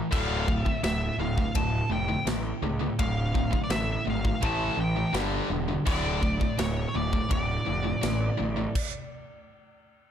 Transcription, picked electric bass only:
0.12 D1
0.83 D1
1.18 D1
1.55 D1
1.89 F1
2.25 A1
2.63 C#2
2.99 D1
3.70 A1
4.07 G#1
4.43 A1
4.77 A1
5.13 G1
5.50 E1
5.87 D1
6.59 D1
6.95 D1
7.31 D1
7.67 F1
8.03 A1
8.40 A1

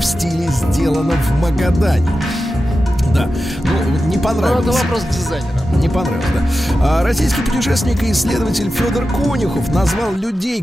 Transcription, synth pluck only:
0.63 D#4
0.80 C#4
0.95 D#4
1.11 A#3
1.26 G#3
1.58 A#3
2.07 G#3
2.22 A#3
2.54 G#3
2.86 F4
3.18 A#3
3.67 C4
3.82 G#3
4.46 A#3
5.73 F4
5.90 A#3
6.05 A#4
6.22 C#4
6.37 A#3
6.69 A#3
7.18 G#3
7.33 A#3
7.65 G#3
7.97 C4
8.29 A#3
8.78 C4
8.93 G#3
9.56 A#3

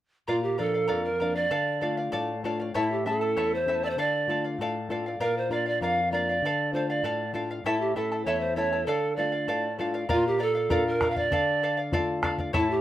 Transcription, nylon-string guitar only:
0.28 A#2
0.59 F3 A#3 D4
0.90 F2
1.20 F3 A#3 D4
1.51 D3
1.82 A3 D4 F4
2.13 A2 D5
2.44 A3 D4 F4 C#5
2.75 A2
3.06 A3 C#4 E4
3.36 E2
3.66 A3 C#4 E4
3.97 D3
4.27 A3 D4 F4
4.58 A2
4.89 A3 D4 F4
5.20 A#2
5.49 A#3 D4 F4
5.81 F2
6.11 A#3 D4 F4
6.42 D3
6.73 A3 D4 F4
7.03 A2
7.33 A3 D4 F4
7.64 A2
7.95 A3 C#4 E4
8.26 E2
8.57 A3 C#4 E4
8.87 D3
9.18 A3 D4 F4
9.48 A2
9.79 A3 D4 F4
10.09 A#2
10.69 A#3 D4 F4
11.31 D3
11.91 A3 D4 F4
12.53 A2

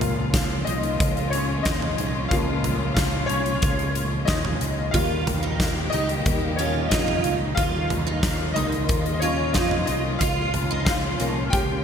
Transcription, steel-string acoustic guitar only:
4.94 F4
5.43 D#4
5.92 D#4
6.59 F4
6.91 F4
7.58 F4
8.07 D#4
8.56 D#4
9.22 F4
9.55 F4
10.21 F4
10.71 D#4
11.20 D#4

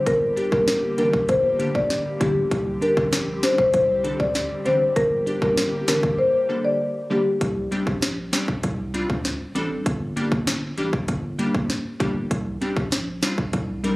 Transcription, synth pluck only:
0.36 D4 G4
0.52 D3 G3 A#3 D4 G4
0.98 D3 G3 A#3 D4 G4
1.59 D3 G3 A#3 D4 G4
2.20 D3 G3 A#3 D4 E4
2.81 D4 G4
2.97 D3 G3 C4 D4 G4
3.43 D3 G3 C4 D4 G4
4.04 D3 G3 C4 D4 A4
4.65 D3 G3 C4 D4 G4
5.26 D4 G4
5.42 D3 G3 A#3 D4 G4
5.88 D3 G3 A#3 D4 G4
6.49 D3 G3 A#3 D4 A4
7.10 D3 G3 A#3 D4 G4
7.71 G3 C4 D4 G4
8.32 G3 C4 D4 G4
8.94 G3 C4 D4 F4
9.55 G3 C4 D4 A4
10.16 G3 A#3 D4 G4
10.77 G3 A#3 D4 G4
11.39 G3 A#3 D4 G4
12.00 G3 A#3 D4 G4
12.61 G3 C4 D4 G4
13.22 G3 C4 D4 F4
13.84 G3 C4 D4 A#4

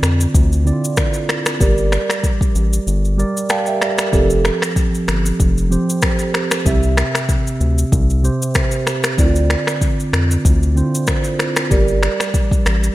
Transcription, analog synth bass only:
0.03 F2
0.34 D2
1.61 G1
2.55 A1
2.87 G1
4.13 F1
5.08 G1
5.40 F1
6.66 C2
7.60 D2
7.92 C2
9.18 D2
10.13 F2
10.45 D2
11.71 G1
12.66 A1

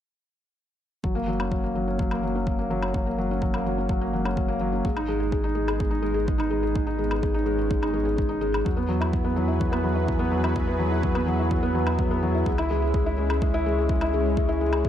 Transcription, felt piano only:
1.04 F#3
1.15 A#3
1.27 F#3
1.40 C#4
1.51 F#3
1.64 A#3
1.75 F#3
1.88 C#4
2.00 F#3
2.12 A#3
2.23 F#3
2.35 C#4
2.47 F#3
2.59 A#3
2.70 F#3
2.83 C#4
2.94 F#3
3.07 A#3
3.18 F#3
3.31 C#4
3.42 F#3
3.54 A#3
3.66 F#3
3.78 C#4
3.91 F#3
4.01 A#3
4.13 F#3
4.25 C#4
4.37 F#3
4.48 A#3
4.61 F#3
4.73 C#4
4.85 G#3
4.96 D#4
5.08 G#3
5.20 G#4
5.32 G#3
5.44 D#4
5.55 G#3
5.68 G#4
5.79 G#3
5.91 D#4
6.02 G#3
6.14 G#4
6.27 G#3
6.38 D#4
6.51 G#3
6.63 G#4
6.75 G#3
6.87 D#4
6.99 G#3
7.11 G#4
7.22 G#3
7.34 D#4
7.46 G#3
7.59 G#4
7.70 G#3
7.82 D#4
7.94 G#3
8.05 G#4
8.16 G#3
8.29 D#4
8.41 G#3
8.52 G#4
8.65 F#3
8.77 B3
8.89 F#3
9.00 E4
9.13 F#3
9.25 B3
9.36 F#3
9.48 E4
9.60 F#3
9.72 B3
9.84 F#3
9.95 E4
10.07 F#3
10.19 B3
10.31 F#3
10.44 E4
10.55 F#3
10.67 B3
10.79 F#3
10.92 E4
11.02 F#3
11.15 B3
11.27 F#3
11.39 E4
11.51 F#3
11.63 B3
11.75 F#3
11.87 E4
11.99 F#3
12.11 B3
12.23 F#3
12.35 E4
12.46 G#3
12.59 E4
12.70 G#3
12.82 G#4
12.94 G#3
13.06 E4
13.18 G#3
13.29 G#4
13.42 G#3
13.54 E4
13.66 G#3
13.79 G#4
13.90 G#3
14.02 E4
14.14 G#3
14.26 G#4
14.38 G#3
14.49 E4
14.61 G#3
14.73 G#4
14.84 G#3

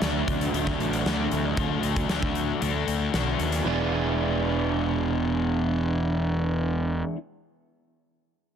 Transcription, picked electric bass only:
0.02 D2
0.28 D2
0.54 D2
0.80 A1
1.05 D2
1.32 D2
1.57 D2
1.84 D2
2.10 D2
2.62 D2
2.88 D2
3.14 B1
3.40 D#2
3.66 E1

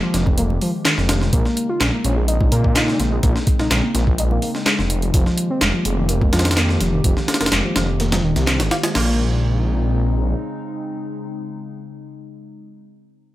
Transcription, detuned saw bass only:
0.14 F1
0.98 F1
1.33 A#1
1.81 A#1
2.05 A#1
2.52 A#2
3.00 A#1
3.23 A#1
3.60 A#1
3.71 A#1
3.95 A#1
4.79 F1
5.14 F1
5.62 F1
5.85 F1
6.33 F2
6.81 F1
7.04 F1
7.41 F1
7.52 F1
7.76 F1
8.24 D#1
8.36 C2
8.60 G#1
8.95 A#1

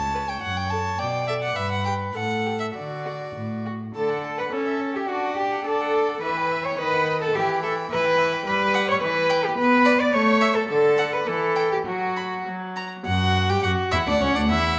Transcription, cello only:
Already playing: C#2
0.43 F#2
0.99 B2
1.56 G2
2.15 A2
2.75 D3
3.36 A2
3.95 A4
4.39 B4
4.52 A4
4.96 G4
5.09 F#4
5.37 G4
5.66 A4
6.22 B4
6.65 C#5
6.79 B4
7.22 A4
7.36 G4
7.63 A4
7.91 B4
8.46 B4
8.89 C#5
9.02 B4
9.45 G4
9.58 B4
10.01 D5
10.13 C#5
10.56 A4
10.69 A4
11.13 B4
11.27 A4
11.72 G4
11.86 F#4
13.06 F#2
13.50 G2
13.64 F#2
13.93 E2
14.07 D2
14.21 C#2
14.36 D2
14.50 E2

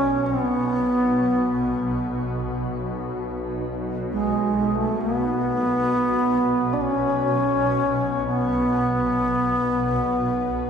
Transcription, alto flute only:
Already playing: C#4
0.26 B3
4.12 G#3
4.75 A3
5.01 B3
6.73 D4
6.82 C#4
8.27 B3

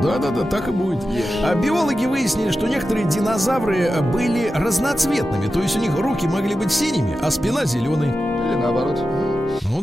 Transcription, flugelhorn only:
Already playing: F4
1.15 D#4
2.22 D#4
2.76 F4
3.31 G4
3.87 G#4
4.42 G4
5.49 G4
6.57 D#4
7.64 F4

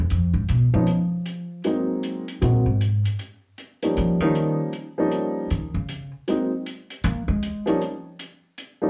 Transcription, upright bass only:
Already playing: E2
0.11 F2
0.34 G#2
0.49 B2
0.74 F3
2.42 A#2
2.66 G#2
3.98 F3
4.20 D#3
5.51 D#3
5.74 C#3
7.04 A#3
7.28 G#3

